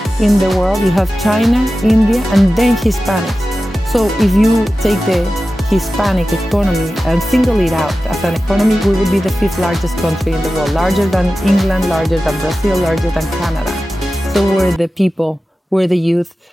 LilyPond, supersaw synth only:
\new Staff \with { instrumentName = "Supersaw synth" } { \time 4/4 \key fis \minor \tempo 4 = 130 <cis' fis' a'>8 r16 <cis' fis' b'>8. <cis' fis' a'>8 r16 <cis' fis' gis'>8 <cis' fis' gis'>8 <cis' fis' b'>8 r16 | <cis' fis' a'>8 r16 <cis' fis' b'>8. <cis' fis' a'>8 r16 <cis' fis' gis'>8 <cis' fis' gis'>8 <cis' fis' b'>8 r16 | <cis' e' a'>8 r16 <cis' e' b'>8. <cis' e' a'>8 r16 <cis' e' fis'>8 <cis' e' fis'>8 <cis' e' b'>8 r16 | <cis' e' a'>8 r16 <cis' e' b'>8. <cis' e' a'>8 r16 <cis' e' fis'>8 r16 <cis' e' b'>4 |
<b e' gis'>8 r16 <b e' b'>8. <b e' gis'>8 r16 <b e' fis'>8 <b e' fis'>8 <b e' b'>8 r16 | <b e' gis'>8 r16 <b e' b'>8. <b e' gis'>8 r16 <b e' fis'>8 <b e' fis'>8 <b e' b'>8 r16 | <cis' eis' gis'>8 r16 <cis' eis' b'>8. <cis' eis' gis'>8 r16 <cis' eis' gis'>8 <cis' eis' gis'>8 <cis' eis' b'>8 r16 | <cis' eis' gis'>8 r16 <cis' eis' b'>8. <cis' eis' gis'>8 r16 <cis' eis' gis'>8 r16 <cis' eis' b'>4 | }